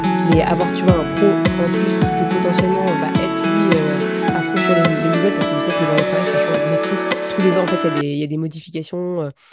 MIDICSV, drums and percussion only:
0, 0, Header, 1, 2, 480
1, 0, Start_track
1, 0, Key_signature, 3, "minor"
1, 0, Tempo, 566038
1, 1713, Time_signature, 4, 2, 24, 8
1, 6793, End_track
2, 0, Start_track
2, 0, Title_t, "Drums"
2, 34, Note_on_c, 9, 82, 59
2, 119, Note_off_c, 9, 82, 0
2, 155, Note_on_c, 9, 82, 29
2, 240, Note_off_c, 9, 82, 0
2, 269, Note_on_c, 9, 36, 104
2, 275, Note_on_c, 9, 37, 76
2, 354, Note_off_c, 9, 36, 0
2, 360, Note_off_c, 9, 37, 0
2, 394, Note_on_c, 9, 82, 42
2, 479, Note_off_c, 9, 82, 0
2, 512, Note_on_c, 9, 82, 63
2, 597, Note_off_c, 9, 82, 0
2, 749, Note_on_c, 9, 36, 107
2, 753, Note_on_c, 9, 82, 39
2, 834, Note_off_c, 9, 36, 0
2, 838, Note_off_c, 9, 82, 0
2, 993, Note_on_c, 9, 82, 53
2, 1078, Note_off_c, 9, 82, 0
2, 1230, Note_on_c, 9, 36, 103
2, 1234, Note_on_c, 9, 37, 87
2, 1234, Note_on_c, 9, 82, 41
2, 1314, Note_off_c, 9, 36, 0
2, 1319, Note_off_c, 9, 37, 0
2, 1319, Note_off_c, 9, 82, 0
2, 1471, Note_on_c, 9, 82, 58
2, 1556, Note_off_c, 9, 82, 0
2, 1709, Note_on_c, 9, 36, 96
2, 1711, Note_on_c, 9, 82, 34
2, 1794, Note_off_c, 9, 36, 0
2, 1796, Note_off_c, 9, 82, 0
2, 1953, Note_on_c, 9, 82, 58
2, 2038, Note_off_c, 9, 82, 0
2, 2072, Note_on_c, 9, 82, 29
2, 2156, Note_off_c, 9, 82, 0
2, 2190, Note_on_c, 9, 36, 103
2, 2194, Note_on_c, 9, 37, 84
2, 2275, Note_off_c, 9, 36, 0
2, 2279, Note_off_c, 9, 37, 0
2, 2317, Note_on_c, 9, 82, 39
2, 2401, Note_off_c, 9, 82, 0
2, 2435, Note_on_c, 9, 82, 59
2, 2520, Note_off_c, 9, 82, 0
2, 2670, Note_on_c, 9, 36, 99
2, 2675, Note_on_c, 9, 82, 40
2, 2755, Note_off_c, 9, 36, 0
2, 2760, Note_off_c, 9, 82, 0
2, 2915, Note_on_c, 9, 82, 58
2, 3000, Note_off_c, 9, 82, 0
2, 3150, Note_on_c, 9, 36, 98
2, 3154, Note_on_c, 9, 37, 91
2, 3154, Note_on_c, 9, 82, 39
2, 3235, Note_off_c, 9, 36, 0
2, 3239, Note_off_c, 9, 37, 0
2, 3239, Note_off_c, 9, 82, 0
2, 3394, Note_on_c, 9, 82, 60
2, 3479, Note_off_c, 9, 82, 0
2, 3629, Note_on_c, 9, 36, 95
2, 3634, Note_on_c, 9, 82, 36
2, 3714, Note_off_c, 9, 36, 0
2, 3719, Note_off_c, 9, 82, 0
2, 3872, Note_on_c, 9, 82, 59
2, 3957, Note_off_c, 9, 82, 0
2, 3992, Note_on_c, 9, 82, 28
2, 4077, Note_off_c, 9, 82, 0
2, 4109, Note_on_c, 9, 36, 106
2, 4111, Note_on_c, 9, 37, 84
2, 4194, Note_off_c, 9, 36, 0
2, 4196, Note_off_c, 9, 37, 0
2, 4235, Note_on_c, 9, 82, 38
2, 4319, Note_off_c, 9, 82, 0
2, 4355, Note_on_c, 9, 82, 62
2, 4440, Note_off_c, 9, 82, 0
2, 4588, Note_on_c, 9, 36, 102
2, 4596, Note_on_c, 9, 82, 41
2, 4673, Note_off_c, 9, 36, 0
2, 4681, Note_off_c, 9, 82, 0
2, 4834, Note_on_c, 9, 82, 54
2, 4919, Note_off_c, 9, 82, 0
2, 5068, Note_on_c, 9, 36, 103
2, 5073, Note_on_c, 9, 37, 91
2, 5073, Note_on_c, 9, 82, 43
2, 5153, Note_off_c, 9, 36, 0
2, 5158, Note_off_c, 9, 37, 0
2, 5158, Note_off_c, 9, 82, 0
2, 5312, Note_on_c, 9, 82, 60
2, 5397, Note_off_c, 9, 82, 0
2, 5548, Note_on_c, 9, 36, 99
2, 5554, Note_on_c, 9, 82, 39
2, 5633, Note_off_c, 9, 36, 0
2, 5639, Note_off_c, 9, 82, 0
2, 5793, Note_on_c, 9, 82, 62
2, 5878, Note_off_c, 9, 82, 0
2, 5915, Note_on_c, 9, 82, 29
2, 6000, Note_off_c, 9, 82, 0
2, 6029, Note_on_c, 9, 36, 106
2, 6035, Note_on_c, 9, 37, 91
2, 6113, Note_off_c, 9, 36, 0
2, 6120, Note_off_c, 9, 37, 0
2, 6154, Note_on_c, 9, 82, 43
2, 6239, Note_off_c, 9, 82, 0
2, 6272, Note_on_c, 9, 82, 66
2, 6357, Note_off_c, 9, 82, 0
2, 6509, Note_on_c, 9, 36, 107
2, 6512, Note_on_c, 9, 82, 40
2, 6594, Note_off_c, 9, 36, 0
2, 6597, Note_off_c, 9, 82, 0
2, 6754, Note_on_c, 9, 82, 62
2, 6793, Note_off_c, 9, 82, 0
2, 6793, End_track
0, 0, End_of_file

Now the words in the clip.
Mais avoir, tu vois, un pro en plus qui peut potentiellement bah, être lui euh, à fond sur les, nouvelles, parce que je sais que le droit du travail, ça change beaucoup. Tous les ans, en fait, il y, y, a des modifications, euh,